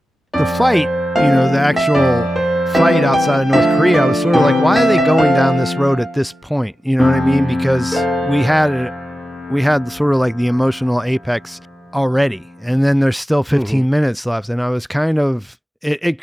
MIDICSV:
0, 0, Header, 1, 2, 480
1, 0, Start_track
1, 0, Key_signature, -1, "major"
1, 0, Tempo, 798935
1, 204, Time_signature, 2, 2, 24, 8
1, 2123, Tempo, 829876
1, 3083, Tempo, 882353
1, 3563, Tempo, 921659
1, 7293, End_track
2, 0, Start_track
2, 0, Title_t, "Grand piano"
2, 0, Program_c, 0, 0
2, 202, Note_on_c, 0, 74, 67
2, 204, Note_on_c, 0, 41, 46
2, 424, Note_off_c, 0, 74, 0
2, 444, Note_on_c, 0, 72, 55
2, 669, Note_off_c, 0, 72, 0
2, 681, Note_off_c, 0, 41, 0
2, 695, Note_on_c, 0, 77, 74
2, 696, Note_on_c, 0, 57, 39
2, 698, Note_on_c, 0, 53, 40
2, 700, Note_on_c, 0, 60, 44
2, 912, Note_off_c, 0, 77, 0
2, 1042, Note_off_c, 0, 57, 0
2, 1043, Note_off_c, 0, 53, 0
2, 1044, Note_off_c, 0, 60, 0
2, 1060, Note_on_c, 0, 76, 75
2, 1169, Note_on_c, 0, 74, 72
2, 1173, Note_on_c, 0, 41, 54
2, 1177, Note_off_c, 0, 76, 0
2, 1410, Note_off_c, 0, 74, 0
2, 1416, Note_on_c, 0, 72, 68
2, 1634, Note_off_c, 0, 41, 0
2, 1650, Note_on_c, 0, 52, 49
2, 1651, Note_off_c, 0, 72, 0
2, 1651, Note_on_c, 0, 76, 82
2, 1653, Note_on_c, 0, 60, 50
2, 1654, Note_on_c, 0, 55, 43
2, 1792, Note_off_c, 0, 76, 0
2, 1884, Note_on_c, 0, 79, 91
2, 1991, Note_off_c, 0, 52, 0
2, 1993, Note_off_c, 0, 55, 0
2, 1993, Note_off_c, 0, 60, 0
2, 2121, Note_on_c, 0, 76, 89
2, 2122, Note_on_c, 0, 50, 65
2, 2122, Note_on_c, 0, 53, 49
2, 2123, Note_off_c, 0, 79, 0
2, 2125, Note_on_c, 0, 57, 48
2, 2131, Note_on_c, 0, 65, 44
2, 2354, Note_off_c, 0, 76, 0
2, 2357, Note_on_c, 0, 74, 71
2, 2569, Note_off_c, 0, 53, 0
2, 2571, Note_off_c, 0, 57, 0
2, 2574, Note_off_c, 0, 65, 0
2, 2578, Note_off_c, 0, 50, 0
2, 2586, Note_on_c, 0, 79, 86
2, 2590, Note_on_c, 0, 48, 67
2, 2592, Note_on_c, 0, 52, 48
2, 2594, Note_off_c, 0, 74, 0
2, 2594, Note_on_c, 0, 60, 47
2, 2597, Note_on_c, 0, 67, 47
2, 2734, Note_off_c, 0, 79, 0
2, 2831, Note_on_c, 0, 76, 86
2, 2951, Note_off_c, 0, 76, 0
2, 2959, Note_on_c, 0, 76, 73
2, 3060, Note_off_c, 0, 52, 0
2, 3061, Note_off_c, 0, 60, 0
2, 3063, Note_off_c, 0, 67, 0
2, 3068, Note_off_c, 0, 48, 0
2, 3077, Note_on_c, 0, 77, 71
2, 3081, Note_on_c, 0, 53, 48
2, 3082, Note_on_c, 0, 69, 42
2, 3083, Note_on_c, 0, 60, 40
2, 3084, Note_off_c, 0, 76, 0
2, 3418, Note_off_c, 0, 53, 0
2, 3467, Note_off_c, 0, 60, 0
2, 3467, Note_off_c, 0, 69, 0
2, 3539, Note_off_c, 0, 77, 0
2, 4041, Note_on_c, 0, 41, 57
2, 4042, Note_on_c, 0, 48, 54
2, 4168, Control_c, 0, 64, 127
2, 4524, Note_on_c, 0, 69, 49
2, 4534, Note_on_c, 0, 72, 45
2, 4546, Note_on_c, 0, 77, 50
2, 6304, Note_off_c, 0, 41, 0
2, 6305, Note_off_c, 0, 48, 0
2, 6726, Note_off_c, 0, 69, 0
2, 6731, Note_off_c, 0, 72, 0
2, 6737, Note_off_c, 0, 77, 0
2, 7115, Control_c, 0, 64, 0
2, 7293, End_track
0, 0, End_of_file